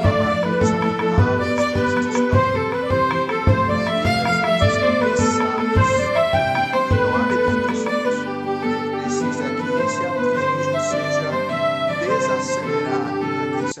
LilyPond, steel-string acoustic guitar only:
\new Staff \with { instrumentName = "Steel-string acoustic guitar" } { \time 6/8 \key g \mixolydian \tempo 4. = 105 <d, a, f a d' e'>8 <f a d' e'>8 <f a d' e'>8 <d, a, f a d' e'>8 <f a d' e'>8 <f a d' e'>8 | <g b d' g'>8 <b d' g'>8 <g b d' g'>8 <g b d' g'>8 <g b d' g'>8 <b d' g'>8 | <c e g c' g'>8 <g c' g'>8 <e g c' g'>8 <c e g c' g'>8 <e g c' g'>8 <g c' g'>8 | <f, c f g a f'>8 <f g a f'>8 <f g a f'>8 <f, c f g a f'>8 <f g a f'>8 <f g a f'>8 |
<g a b d'>8 <a b d'>8 <g a b d'>8 <g a b d'>8 <g a b d'>8 <a b d'>8 | <c e g c' d'>8 <g c' d'>8 <e g c' d'>8 <c e g c' d'>8 <e g c' d'>8 <g c' d'>8 | <g a b d'>8 <a b d'>8 <g a b d'>8 <g a b d'>8 <g a b d'>8 <a b d'>8 | <g b d' g'>4 <g b d' g'>8 <g b d' g'>4 <b d' g'>8 |
<a, e b c' e'>4 <e b c' e'>8 <a, e c' e'>4 <b c' e'>8 | <g, d g c' d' g'>4 <g c' d' g'>8 <g, d g c' d' g'>4 <g c' d' g'>8 | <c e g c' g'>4 <e g c' g'>8 <c e g c' g'>4 <g c' g'>8 | <c e g c' g'>4 <e g c' g'>8 <c e g c' g'>4 <g c' g'>8 | }